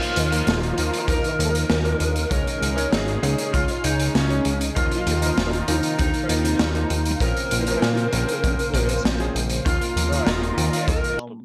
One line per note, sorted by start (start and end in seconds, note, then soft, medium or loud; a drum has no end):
0.00 2.29 D#3 medium
0.00 0.28 F3 medium
0.00 0.28 A#3 medium
0.00 0.28 D#4 medium
0.00 7.17 D#4 medium
0.00 1.08 F4 loud
0.00 2.29 F4 medium
0.00 0.28 A#4 medium
0.00 2.28 A#4 medium
0.00 closed hi-hat soft
0.16 0.42 D#2 medium
0.16 closed hi-hat loud
0.32 0.74 F3 medium
0.32 0.74 A#3 medium
0.32 0.74 D#4 medium
0.32 0.74 A#4 loud
0.32 closed hi-hat medium
0.47 0.72 D#1 loud
0.47 snare loud
0.47 closed hi-hat medium
0.63 closed hi-hat soft
0.78 0.91 D#2 medium
0.78 1.05 F3 medium
0.78 1.05 A#3 medium
0.78 1.05 D#4 medium
0.78 1.05 A#4 medium
0.78 closed hi-hat loud
0.93 closed hi-hat medium
1.08 1.21 D#2 medium
1.08 1.23 F3 medium
1.08 1.23 A#3 medium
1.08 1.23 D#4 medium
1.08 2.30 A#4 loud
1.08 1.23 A#4 medium
1.08 kick loud
1.08 closed hi-hat medium
1.24 closed hi-hat soft
1.39 1.64 D#2 medium
1.39 1.81 F3 medium
1.39 1.81 A#3 medium
1.39 1.81 D#4 medium
1.39 1.81 A#4 medium
1.39 closed hi-hat loud
1.55 closed hi-hat medium
1.70 1.95 D#2 medium
1.70 snare loud
1.70 closed hi-hat medium
1.85 2.08 F3 medium
1.85 2.08 A#3 medium
1.85 2.08 D#4 medium
1.85 2.08 A#4 loud
1.85 closed hi-hat soft
2.00 2.26 D#2 medium
2.00 closed hi-hat medium
2.16 closed hi-hat medium
2.31 2.44 C#2 medium
2.31 4.74 C#3 medium
2.31 2.73 G#3 medium
2.31 4.74 C#4 medium
2.31 2.73 C#4 medium
2.31 2.73 D#4 medium
2.31 4.74 G#4 medium
2.31 2.94 A#4 loud
2.31 2.73 C#5 medium
2.31 kick loud
2.31 closed hi-hat medium
2.47 closed hi-hat soft
2.61 2.87 C#2 medium
2.61 closed hi-hat medium
2.77 3.19 G#3 medium
2.77 3.19 C#4 medium
2.77 3.19 D#4 medium
2.77 3.19 C#5 loud
2.77 closed hi-hat medium
2.92 3.17 G#1 loud
2.92 3.22 G#4 loud
2.92 snare loud
2.92 closed hi-hat medium
3.08 closed hi-hat soft
3.23 3.35 C#2 medium
3.23 3.50 G#3 medium
3.23 3.50 C#4 medium
3.23 3.50 D#4 medium
3.23 3.52 G#4 loud
3.23 3.50 C#5 loud
3.23 closed hi-hat loud
3.38 closed hi-hat medium
3.53 3.66 C#2 medium
3.53 3.68 G#3 medium
3.53 3.68 C#4 medium
3.53 3.68 D#4 medium
3.53 3.85 F4 medium
3.53 3.68 C#5 medium
3.53 kick loud
3.53 closed hi-hat medium
3.68 closed hi-hat soft
3.84 4.09 C#2 medium
3.84 4.26 G#3 medium
3.84 4.26 C#4 medium
3.84 4.26 D#4 medium
3.84 4.15 D#4 loud
3.84 4.26 C#5 medium
3.84 closed hi-hat loud
3.99 closed hi-hat medium
4.15 4.40 C#2 medium
4.15 4.58 C#4 medium
4.15 snare loud
4.15 closed hi-hat medium
4.30 4.53 G#3 medium
4.30 4.53 C#4 medium
4.30 4.53 D#4 medium
4.30 4.53 C#5 loud
4.30 closed hi-hat soft
4.45 4.71 C#2 medium
4.45 closed hi-hat medium
4.61 closed hi-hat medium
4.76 4.89 D#2 medium
4.76 7.18 D#3 medium
4.76 5.18 F3 medium
4.76 5.18 A#3 medium
4.76 5.18 D#4 medium
4.76 7.18 F4 medium
4.76 5.71 F4 medium
4.76 5.18 A#4 medium
4.76 7.18 A#4 medium
4.76 kick loud
4.76 closed hi-hat medium
4.91 closed hi-hat soft
5.07 5.32 D#2 medium
5.07 closed hi-hat medium
5.22 5.64 F3 loud
5.22 5.64 A#3 medium
5.22 5.64 D#4 medium
5.22 5.64 A#4 loud
5.22 closed hi-hat medium
5.37 5.62 D#1 loud
5.37 snare loud
5.37 closed hi-hat medium
5.53 closed hi-hat soft
5.68 5.80 D#2 medium
5.68 5.95 F3 medium
5.68 5.95 A#3 medium
5.68 5.95 D#4 medium
5.68 5.98 D#4 medium
5.68 5.95 A#4 loud
5.68 closed hi-hat loud
5.83 closed hi-hat medium
5.98 6.12 D#2 medium
5.98 6.13 F3 medium
5.98 6.13 A#3 medium
5.98 6.13 D#4 medium
5.98 7.17 D#4 medium
5.98 6.13 A#4 medium
5.98 kick loud
5.98 closed hi-hat medium
6.14 closed hi-hat soft
6.29 6.54 D#2 medium
6.29 6.71 F3 medium
6.29 6.71 A#3 medium
6.29 6.71 D#4 medium
6.29 6.71 A#4 medium
6.29 closed hi-hat loud
6.45 closed hi-hat medium
6.59 6.85 D#2 medium
6.59 snare loud
6.59 closed hi-hat medium
6.75 6.98 F3 medium
6.75 6.98 A#3 medium
6.75 6.98 D#4 medium
6.75 6.98 A#4 medium
6.75 closed hi-hat soft
6.90 7.15 D#2 medium
6.90 closed hi-hat medium
7.05 closed hi-hat medium
7.20 7.33 A#1 loud
7.20 9.63 C#3 medium
7.20 7.63 F3 medium
7.20 9.64 A#3 medium
7.20 7.63 C4 medium
7.20 7.63 C#4 medium
7.20 7.63 A#4 medium
7.20 9.01 A#4 medium
7.20 9.63 C5 medium
7.20 kick loud
7.20 closed hi-hat medium
7.36 closed hi-hat soft
7.51 7.77 A#1 medium
7.51 closed hi-hat loud
7.67 8.09 F3 medium
7.67 8.09 C4 medium
7.67 8.09 C#4 medium
7.67 8.09 A#4 loud
7.67 closed hi-hat medium
7.82 8.07 A#2 loud
7.82 snare loud
7.82 closed hi-hat medium
7.97 closed hi-hat soft
8.13 8.25 A#1 medium
8.13 8.40 F3 medium
8.13 8.40 C4 medium
8.13 8.40 C#4 medium
8.13 8.40 A#4 loud
8.13 closed hi-hat loud
8.29 closed hi-hat medium
8.44 8.56 A#1 medium
8.44 8.58 F3 medium
8.44 8.58 C4 medium
8.44 8.58 C#4 medium
8.44 8.58 A#4 medium
8.44 kick loud
8.44 closed hi-hat medium
8.59 closed hi-hat soft
8.74 8.99 A#1 medium
8.74 9.16 F3 medium
8.74 9.16 C4 medium
8.74 9.16 C#4 medium
8.74 9.16 A#4 medium
8.74 kick medium
8.74 closed hi-hat medium
8.89 closed hi-hat medium
9.05 9.30 A#1 medium
9.05 snare loud
9.05 closed hi-hat medium
9.20 9.34 F3 medium
9.20 9.34 C4 medium
9.20 9.34 C#4 medium
9.20 9.34 G#4 loud
9.20 closed hi-hat soft
9.35 9.60 A#1 medium
9.35 closed hi-hat loud
9.49 closed hi-hat medium
9.66 9.78 D#2 medium
9.66 11.19 D#3 medium
9.66 9.78 D#4 medium
9.66 11.19 D#4 medium
9.66 10.92 F4 loud
9.66 11.19 F4 medium
9.66 11.19 A#4 medium
9.66 kick loud
9.66 closed hi-hat medium
9.81 9.94 A#3 medium
9.81 closed hi-hat soft
9.96 10.21 D#2 medium
9.96 10.09 F3 medium
9.96 closed hi-hat medium
10.12 10.26 D#3 medium
10.12 closed hi-hat medium
10.27 10.52 D#1 loud
10.27 10.42 D#4 medium
10.27 snare loud
10.27 closed hi-hat medium
10.42 10.55 A#3 medium
10.42 closed hi-hat soft
10.57 10.70 D#2 loud
10.57 10.65 F3 loud
10.57 closed hi-hat loud
10.73 10.85 D#3 medium
10.73 closed hi-hat medium
10.88 11.01 D#2 medium
10.88 11.01 D#4 medium
10.88 11.19 A#4 loud
10.88 kick loud
10.88 closed hi-hat medium
11.04 11.16 A#3 medium
11.04 closed hi-hat soft